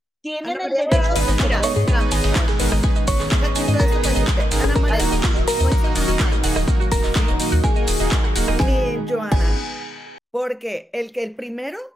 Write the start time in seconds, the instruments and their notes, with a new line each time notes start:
0.92 analog synth pad B2 D#3 G#3 D#4 G#4, supersaw synth B3 D#4 G#4 B4, synth bell B4 B5, kick, closed hi-hat, maracas
1.04 synth arpeggio sound G#4, closed hi-hat, maracas
1.16 sub bass G#1, supersaw synth B3 D#4 G#4 B4, synth arpeggio sound B4, closed hi-hat, open hi-hat, maracas
1.28 sub bass G#1, synth arpeggio sound D#5, snare, maracas
1.40 supersaw synth B3 D#4 G#4 B4, synth arpeggio sound G#5, kick, snare, clap, closed hi-hat, maracas
1.52 sub bass G#1, synth arpeggio sound D#5, snare, maracas
1.63 supersaw synth B3 D#4 G#4 D#5, synth bell C#5 C#6, closed hi-hat, open hi-hat, maracas
1.76 sub bass G#2, synth arpeggio sound G#4, maracas
1.88 supersaw synth B3 D#4 G#4 B4, synth arpeggio sound B4, kick, closed hi-hat, maracas
2.00 synth arpeggio sound D#5, maracas
2.11 sub bass G#1, supersaw synth B3 D#4 G#4 D#5, synth arpeggio sound G#5, snare, closed hi-hat, open hi-hat, maracas
2.24 sub bass G#1, synth arpeggio sound D#5, snare, closed hi-hat, maracas
2.35 supersaw synth B3 D#4 G#4 B4, kick, snare, clap, closed hi-hat, maracas
2.48 synth arpeggio sound G#4, cross-stick, snare, closed hi-hat, maracas
2.59 sub bass G#1, supersaw synth B3 D#4 G#4 A#4, synth arpeggio sound B4, closed hi-hat, open hi-hat, maracas
2.72 sub bass G#1, synth arpeggio sound D#5, cross-stick, snare, maracas
2.83 supersaw synth B3 D#4 G#4 B4, analog synth pad C#4, synth arpeggio sound G#5, kick, closed hi-hat, maracas
2.96 synth arpeggio sound D#5, maracas
3.07 sub bass G#1, supersaw synth B3 D#4 G#4 B4, synth bell C#5 C#6, kick, closed hi-hat, open hi-hat, maracas
3.20 sub bass G#1, synth arpeggio sound G#4, snare, clap, maracas
3.31 supersaw synth B3 D#4 G#4 B4, synth arpeggio sound B4, kick, snare, clap, closed hi-hat, maracas
3.44 sub bass G#1, synth arpeggio sound D#5, maracas
3.55 supersaw synth B3 D#4 G#4 D#5, synth arpeggio sound G#5, closed hi-hat, open hi-hat, maracas
3.68 sub bass G#2, synth arpeggio sound D#5, maracas
3.80 supersaw synth B3 D#4 G#4 B4, synth bell A#4 A#5, kick, closed hi-hat, maracas
3.92 synth arpeggio sound G#4, maracas
4.04 sub bass G#1, supersaw synth B3 D#4 G#4 D#5, synth arpeggio sound B4, closed hi-hat, open hi-hat, maracas
4.15 sub bass G#1, synth arpeggio sound D#5, maracas
4.27 synth arpeggio sound G#5, kick, snare, clap, closed hi-hat, maracas
4.40 synth arpeggio sound D#5, cross-stick, maracas
4.51 sub bass G#1, supersaw synth B3 D#4 G#4 A#4, snare, closed hi-hat, open hi-hat, maracas
4.64 sub bass G#1, synth arpeggio sound G#4, cross-stick, snare, maracas
4.75 analog synth pad A#2 F#3 D#4 F#4, supersaw synth A#3 D#4 F#4 A#4, synth arpeggio sound A#4, synth bell A#4 A#5, kick, closed hi-hat, maracas
4.88 synth arpeggio sound D#5, closed hi-hat, maracas
5.00 sub bass D#1, supersaw synth A#3 D#4 F#4 A#4, synth arpeggio sound F#5, closed hi-hat, open hi-hat, maracas
5.12 sub bass D#1, synth arpeggio sound D#5, snare, maracas
5.23 supersaw synth A#3 D#4 F#4 A#4, kick, snare, clap, closed hi-hat, maracas
5.36 sub bass D#1, synth arpeggio sound F#4, snare, maracas
5.48 supersaw synth A#3 D#4 F#4 D#5, synth bell A#4 A#5, synth arpeggio sound A#4, closed hi-hat, open hi-hat, maracas
5.60 sub bass D#2, synth arpeggio sound D#5, maracas
5.72 supersaw synth A#3 D#4 F#4 A#4, synth arpeggio sound F#5, kick, closed hi-hat, maracas
5.84 synth arpeggio sound D#5, maracas
5.95 sub bass D#1, supersaw synth A#3 D#4 F#4 D#5, closed hi-hat, open hi-hat, maracas
6.08 sub bass D#1, synth arpeggio sound F#4, maracas
6.19 supersaw synth A#3 A#4, synth arpeggio sound A#4, kick, snare, clap, closed hi-hat, maracas
6.32 synth arpeggio sound D#5, cross-stick, maracas
6.44 sub bass D#1, supersaw synth A#3 D#4 F#4 G#4, synth arpeggio sound F#5, closed hi-hat, open hi-hat, maracas
6.56 sub bass D#1, synth arpeggio sound D#5, cross-stick, snare, maracas
6.68 supersaw synth A#3 D#4 F#4 A#4, kick, closed hi-hat, maracas
6.80 synth arpeggio sound F#4, maracas
6.92 sub bass D#1, supersaw synth D#4 F#4 A#4, synth bell A#4 A#5, synth arpeggio sound A#4, kick, closed hi-hat, open hi-hat, maracas
7.04 sub bass D#1, synth arpeggio sound D#5, snare, clap, maracas
7.15 supersaw synth A#3 D#4 F#4 A#4, synth arpeggio sound F#5, kick, snare, clap, closed hi-hat, maracas
7.28 sub bass D#1, synth arpeggio sound D#5, maracas
7.40 supersaw synth A#3 D#4 F#4 D#5, closed hi-hat, open hi-hat, maracas
7.52 sub bass D#2, synth arpeggio sound F#4, maracas
7.64 supersaw synth A#3 D#4 F#4 A#4, synth bell G#4 G#5, synth arpeggio sound A#4, kick, closed hi-hat, maracas
7.76 synth arpeggio sound D#5, maracas
7.87 sub bass D#1, synth arpeggio sound D#6, closed hi-hat, open hi-hat, maracas
7.99 sub bass D#1, supersaw synth A#3 D#4 F#4 G#4, synth arpeggio sound D#5, maracas
8.11 supersaw synth A#3 D#4 F#4 A#4, kick, snare, clap, closed hi-hat, maracas
8.24 synth arpeggio sound F#5, cross-stick, maracas
8.36 sub bass D#1, supersaw synth A#3 D#4 F#4 A#4, synth arpeggio sound F#5, closed hi-hat, open hi-hat, maracas
8.48 sub bass D#1, supersaw synth A#3 D#4 F#4 G#4, synth arpeggio sound D#5, cross-stick, maracas
8.60 sub bass G#1, analog synth pad B2 D#3 G#3 D#4 G#4, supersaw synth G#4, synth arpeggio sound G#4, synth bell G#5, kick, snare
9.32 sub bass G#1, supersaw synth B3 D#4 G#4 B4, synth arpeggio sound G#4, synth bell G#5, kick, crash